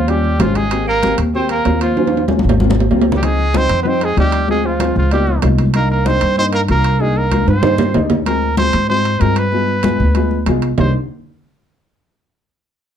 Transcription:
Already playing: upright bass D#2, trumpet F4
0.08 upright piano G3 C#4 F4, tenor saxophone G3, trumpet G4, high conga, high timbale
0.24 high conga
0.39 upright bass G#1, tenor saxophone F3, upright piano G3 C#4 F4, trumpet F4, high conga, high timbale, low timbale
0.55 tenor saxophone G#3, trumpet G#4, high conga, high timbale
0.70 upright piano A#3 C4 G4, high conga, high timbale
0.87 tenor saxophone A#3, trumpet A#4, high conga
1.02 upright piano A#3 C4 G4, high conga, high timbale
1.18 upright bass D#2, high conga, high timbale
1.33 upright piano A#3 C4 G4, tenor saxophone C4, trumpet C5, high conga
1.49 tenor saxophone A#3, trumpet A#4, high conga, high timbale
1.65 upright bass D#2, upright piano A#3 C4 F4, high conga, high timbale, low timbale
1.81 tenor saxophone F3, trumpet F4, high conga, high timbale
1.96 upright piano F#3 C#4 F4, high conga, high timbale
2.07 high timbale
2.13 high conga
2.17 high timbale
2.28 upright piano F#3 C#4 F4, high conga, low timbale
2.39 high conga
2.44 upright bass G#1
2.49 high conga, low timbale
2.59 upright piano F#3 A#3 C4 F4, high conga
2.70 high conga, low timbale
2.80 low timbale
2.91 upright bass C#2, upright piano F#3 A#3 C4 F4, low timbale
3.01 low timbale
3.12 tenor saxophone G3, low conga, low timbale
3.17 trumpet G4
3.22 upright piano F3 C4 D#4, tenor saxophone G#3, trumpet G#4, high conga, high timbale
3.39 high conga
3.54 upright piano F3 C4 D#4, tenor saxophone C4, trumpet C5, high conga, high timbale
3.69 upright bass F2, high conga, high timbale
3.82 upright piano F3 C4, tenor saxophone B3, trumpet B4, high conga
3.87 tenor saxophone C4, upright piano D#4, trumpet C5
4.01 tenor saxophone G#3, trumpet G#4, high conga, high timbale
4.17 upright bass D2, upright piano F3 C4 D#4, tenor saxophone G3, trumpet G4, high conga, high timbale
4.32 high conga, high timbale
4.48 upright piano G#3 C4 F4, tenor saxophone G#3, trumpet G#4, high conga
4.64 tenor saxophone F3, trumpet F4, high conga
4.79 upright piano G#3 C4 F4, high conga, high timbale
4.96 upright bass C#2, tenor saxophone F3, trumpet F4, high conga
5.11 tenor saxophone G3, upright piano A#3 B3 D#4 F4, trumpet G4, high conga, high timbale
5.27 high conga
5.42 upright bass C2, upright piano A#3 B3 D#4 F4, high conga, high timbale, low timbale
5.59 high conga, high timbale
5.74 upright piano A#3 D4 D#4, tenor saxophone A#3, trumpet A#4, high conga, high timbale
5.90 tenor saxophone A#3, trumpet A#4, high conga
6.05 upright piano A#3 D4 D#4, tenor saxophone C4, trumpet C5, high conga, high timbale
6.21 upright bass G2, high conga, high timbale
6.37 upright piano A#3 D4 D#4, tenor saxophone C4, trumpet C5, high conga
6.52 tenor saxophone A#3, trumpet A#4, high conga, high timbale
6.68 upright bass C2, upright piano A#3 D4 F4, tenor saxophone A#3, trumpet A#4, high conga, high timbale
6.84 high conga, high timbale
6.99 tenor saxophone G#3, upright piano A#3 D4 D#4, trumpet G#4, high conga
7.16 tenor saxophone A#3, trumpet A#4, high conga
7.31 upright piano A#3 D4 F4, high conga, high timbale
7.47 upright bass G2, tenor saxophone C4, trumpet C5, high timbale
7.62 upright piano A#3 D4 D#4, low conga, high timbale
7.78 low conga, low timbale
7.94 upright bass D2, upright piano A#3 D4 D#4, low conga, low timbale
8.10 low conga, low timbale
8.26 upright piano G#3 C4 F4, trumpet A#4, high conga, high timbale
8.42 high conga
8.57 upright piano G#3 C4 F4, trumpet C5, high conga, high timbale
8.73 upright bass G#2, high conga, high timbale
8.88 upright piano G#3 C4 F4, trumpet C5, high conga
9.05 high conga, high timbale
9.19 upright bass G2, upright piano G#3 C4 F4, trumpet A#4, high conga, high timbale
9.36 trumpet B4, high conga, high timbale
9.52 upright piano G#3 B3 F4, high conga
9.68 high conga
9.83 upright piano G#3 B3 F4, high conga, high timbale
10.00 upright bass D2, high conga
10.15 upright piano G#3 B3 F4, high conga, high timbale
10.31 high conga
10.46 upright bass C2, upright piano G#3 B3 F4, high conga, high timbale
10.62 high timbale
10.78 upright bass C2, upright piano A#3 D4 D#4, trumpet C5, low conga, low timbale

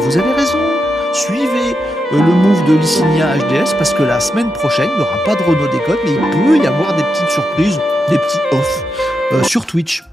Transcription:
Already playing: upright piano A#3 C4 D4 F4 A5, soprano saxophone A#4
0.19 soprano saxophone D5
1.40 soprano saxophone C5
1.96 soprano saxophone C5
2.05 soprano saxophone B4
2.17 upright piano G#3 B3 D#4 F#4 G#4
2.60 soprano saxophone A#4
2.95 upright piano G3 A#3 D4
3.01 upright piano F4 A5
3.40 soprano saxophone D5
4.60 soprano saxophone D5
5.25 soprano saxophone C5
5.80 soprano saxophone A#4
6.16 upright piano G3 A#3 D4
6.21 upright piano F4 A5
6.60 soprano saxophone D5
7.80 soprano saxophone D5
8.45 soprano saxophone C5
8.99 soprano saxophone C5
9.36 upright piano G3 C4 D4
9.41 upright piano F4 A5

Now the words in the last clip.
Vous avez raison, suivez euh, le move de Lissinia HDS parce que la semaine prochaine, il n'y aura pas de Renault Décode, mais il peut y avoir des petites surprises, des petits off euh, sur Twitch.